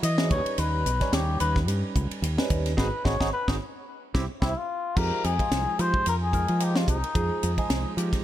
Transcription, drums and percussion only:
0.03 hi-hat pedal medium
0.03 ride medium
0.18 snare loud
0.31 kick loud
0.31 hi-hat pedal medium
0.31 ride medium
0.46 ride medium
0.58 hi-hat pedal medium
0.58 ride medium
0.86 hi-hat pedal medium
0.86 ride medium
1.01 kick medium
1.01 snare soft
1.01 ride medium
1.13 snare loud
1.13 hi-hat pedal medium
1.13 ride medium
1.40 hi-hat pedal medium
1.40 ride medium
1.56 kick medium
1.56 snare soft
1.68 hi-hat pedal medium
1.68 ride medium
1.96 kick medium
1.96 hi-hat pedal medium
1.96 ride soft
2.11 ride medium
2.24 hi-hat pedal medium
2.24 ride medium
2.38 snare loud
2.50 kick medium
2.50 hi-hat pedal medium
2.50 ride medium
2.66 snare soft
2.66 ride medium
2.78 kick medium
2.78 snare medium
3.05 kick medium
3.05 snare medium
3.21 kick medium
3.21 snare medium
3.48 kick medium
3.48 snare loud
4.15 kick medium
4.15 snare medium
4.42 kick medium
4.42 snare medium
4.97 kick loud
4.97 crash medium
5.24 hi-hat pedal medium
5.24 ride medium
5.39 kick medium
5.39 ride medium
5.52 snare loud
5.52 hi-hat pedal medium
5.52 ride medium
5.79 hi-hat pedal medium
5.79 ride medium
5.94 kick medium
6.06 hi-hat pedal medium
6.06 ride medium
6.33 kick medium
6.33 hi-hat pedal medium
6.33 ride medium
6.48 ride soft
6.60 hi-hat pedal medium
6.60 ride medium
6.76 snare medium
6.88 kick medium
6.88 hi-hat pedal medium
6.88 ride medium
7.04 ride medium
7.15 kick loud
7.15 hi-hat pedal medium
7.15 ride medium
7.43 hi-hat pedal medium
7.43 ride medium
7.58 kick medium
7.58 ride medium
7.70 snare loud
7.70 hi-hat pedal medium
7.70 ride medium
7.98 hi-hat pedal medium
7.98 ride medium
8.13 kick medium
8.13 snare soft
8.13 ride medium

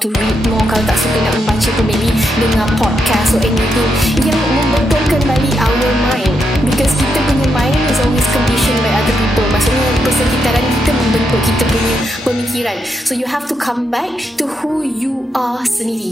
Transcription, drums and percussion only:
0.15 kick loud
0.15 ride loud
0.30 kick medium
0.44 kick medium
0.44 ride medium
0.60 kick medium
0.75 snare loud
0.75 ride medium
0.89 kick loud
1.03 ride medium
1.32 ride loud
1.49 kick medium
1.64 kick medium
1.64 ride medium
1.79 kick medium
1.93 snare loud
1.93 ride loud
2.08 kick medium
2.23 kick medium
2.23 ride medium
2.52 kick loud
2.52 ride loud
2.68 kick medium
2.83 kick medium
2.83 ride medium
2.98 kick medium
3.13 snare medium
3.13 ride loud
3.28 kick medium
3.42 kick medium
3.42 ride medium
3.57 kick medium
3.71 ride loud
4.02 kick medium
4.02 ride medium
4.17 kick medium
4.32 snare loud
4.32 ride medium
4.62 ride medium
4.77 kick medium
4.91 kick loud
4.91 ride loud
5.06 kick medium
5.21 kick medium
5.21 ride medium
5.36 kick medium
5.51 snare loud
5.51 ride medium
5.66 kick loud
5.82 ride medium
6.11 ride loud
6.26 kick medium
6.41 kick medium
6.41 ride medium
6.55 kick medium
6.72 snare loud
6.72 ride loud
6.85 kick loud
7.00 kick medium
7.00 ride medium
7.29 kick loud
7.29 ride loud
7.44 kick medium
7.59 kick medium
7.59 ride medium
7.74 kick medium
7.88 snare loud
7.88 ride loud
8.03 kick medium
8.18 kick medium
8.18 ride medium
8.47 kick loud
8.47 ride loud
8.63 kick medium
8.77 ride medium
9.07 snare medium
9.37 mid tom medium
9.51 floor tom medium
9.66 kick loud
9.66 crash loud
9.96 kick medium
9.96 crash soft
10.12 crash medium
10.26 kick soft
10.26 crash soft
10.41 crash medium
10.56 kick medium
10.56 crash soft
10.72 crash soft
10.85 kick medium
10.85 crash medium
11.00 snare loud
11.14 high tom loud
11.30 mid tom loud
11.46 mid tom loud
11.61 floor tom loud
11.69 kick loud
11.69 snare medium
11.69 crash loud

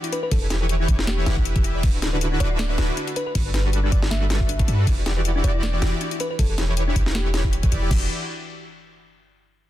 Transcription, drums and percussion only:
0.04 closed hi-hat medium
0.12 closed hi-hat medium
0.31 kick loud
0.31 closed hi-hat medium
0.31 crash soft
0.50 snare medium
0.50 closed hi-hat medium
0.69 closed hi-hat medium
0.88 kick medium
0.88 closed hi-hat medium
0.99 snare medium
1.07 snare loud
1.07 closed hi-hat medium
1.26 snare medium
1.26 closed hi-hat medium
1.37 kick medium
1.45 closed hi-hat medium
1.56 kick loud
1.56 closed hi-hat medium
1.64 closed hi-hat medium
1.83 kick loud
1.83 closed hi-hat medium
1.83 crash soft
2.02 snare medium
2.02 closed hi-hat medium
2.21 closed hi-hat medium
2.40 closed hi-hat medium
2.59 snare loud
2.59 closed hi-hat medium
2.78 snare medium
2.78 closed hi-hat medium
2.97 closed hi-hat medium
3.08 closed hi-hat medium
3.16 closed hi-hat medium
3.35 kick loud
3.35 closed hi-hat medium
3.35 crash medium
3.54 snare medium
3.54 closed hi-hat medium
3.73 closed hi-hat medium
3.92 kick medium
3.92 closed hi-hat medium
4.02 snare medium
4.11 snare loud
4.11 closed hi-hat medium
4.30 snare medium
4.30 closed hi-hat medium
4.41 kick medium
4.49 closed hi-hat medium
4.59 kick loud
4.59 closed hi-hat medium
4.68 closed hi-hat medium
4.87 kick loud
4.87 closed hi-hat medium
4.87 crash soft
5.06 snare medium
5.06 closed hi-hat medium
5.25 closed hi-hat medium
5.44 closed hi-hat medium
5.63 snare loud
5.63 closed hi-hat medium
5.82 snare medium
5.82 closed hi-hat medium
6.01 closed hi-hat medium
6.11 closed hi-hat medium
6.20 closed hi-hat medium
6.39 kick loud
6.39 closed hi-hat medium
6.39 crash soft
6.58 snare medium
6.58 closed hi-hat medium
6.77 closed hi-hat medium
6.96 kick medium
6.96 closed hi-hat medium
7.06 snare medium
7.15 snare loud
7.15 closed hi-hat medium
7.34 snare medium
7.34 closed hi-hat medium
7.44 kick medium
7.53 closed hi-hat medium
7.63 kick loud
7.63 closed hi-hat medium
7.72 closed hi-hat medium
7.91 kick loud
7.91 crash medium

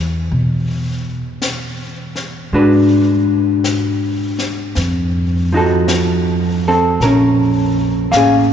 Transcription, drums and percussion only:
0.31 brush sweep soft
1.42 brush sweep soft
1.42 snare soft
1.42 hi-hat pedal soft
2.16 snare soft
2.53 brush sweep soft
3.64 brush sweep soft
3.64 snare soft
3.64 hi-hat pedal medium
4.39 snare soft
4.75 brush sweep soft
4.75 snare soft
5.88 brush sweep soft
5.88 snare soft
5.88 hi-hat pedal medium
7.01 brush sweep soft
7.01 snare soft
8.12 brush sweep soft
8.12 snare soft
8.12 hi-hat pedal soft

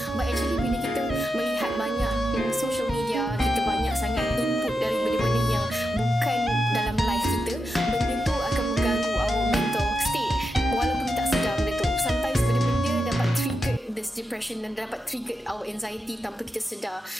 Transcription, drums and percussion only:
6.98 kick loud
6.98 closed hi-hat medium
7.24 closed hi-hat medium
7.50 closed hi-hat medium
7.75 snare loud
7.75 closed hi-hat medium
8.01 kick medium
8.01 closed hi-hat medium
8.26 kick loud
8.26 snare soft
8.26 closed hi-hat medium
8.52 kick medium
8.52 snare soft
8.52 closed hi-hat medium
8.77 kick loud
8.77 closed hi-hat medium
9.03 closed hi-hat medium
9.29 closed hi-hat medium
9.54 snare loud
9.54 closed hi-hat medium
9.79 kick medium
9.79 closed hi-hat medium
10.05 closed hi-hat medium
10.31 kick medium
10.31 closed hi-hat medium
10.56 kick loud
10.56 closed hi-hat medium
10.82 closed hi-hat medium
11.07 closed hi-hat medium
11.32 snare medium
11.32 closed hi-hat medium
11.58 kick medium
11.58 closed hi-hat medium
11.84 kick medium
11.84 closed hi-hat medium
12.09 kick medium
12.09 closed hi-hat medium
12.35 kick loud
12.35 closed hi-hat medium
12.61 snare soft
12.61 closed hi-hat medium
12.86 closed hi-hat medium
13.12 snare medium
13.12 closed hi-hat medium
13.24 snare medium
13.37 closed hi-hat medium
13.50 high tom medium
13.62 closed hi-hat medium
13.62 mid tom medium

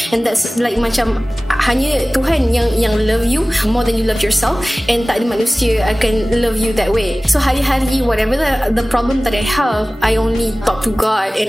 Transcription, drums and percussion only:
0.14 shaker medium
0.45 snare medium
0.76 shaker medium
1.37 mid tom medium
1.37 shaker medium
1.68 snare medium
1.99 mid tom medium
1.99 shaker medium
2.30 kick loud
2.61 mid tom medium
2.61 shaker medium
2.92 snare medium
3.23 shaker medium
3.85 mid tom medium
3.85 shaker medium
4.16 snare medium
4.46 mid tom medium
4.46 shaker medium
4.77 kick loud
5.08 shaker medium
5.39 snare medium
5.70 shaker medium
6.32 mid tom medium
6.32 shaker medium
6.63 snare medium
6.94 mid tom medium
6.94 shaker medium
7.25 kick loud
7.56 mid tom medium
7.56 shaker medium
7.87 snare medium
8.18 shaker medium
8.79 mid tom medium
8.79 shaker medium
9.10 snare medium
9.41 mid tom medium
9.41 shaker medium
9.72 kick loud
10.03 shaker medium
10.35 snare medium
10.65 shaker medium

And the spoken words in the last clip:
And that's like macam hanya Tuhan yang yang love you more than you love yourself and tak ada manusia akan love you that way. So hari-hari whatever the, the problem that I have I only talk to God and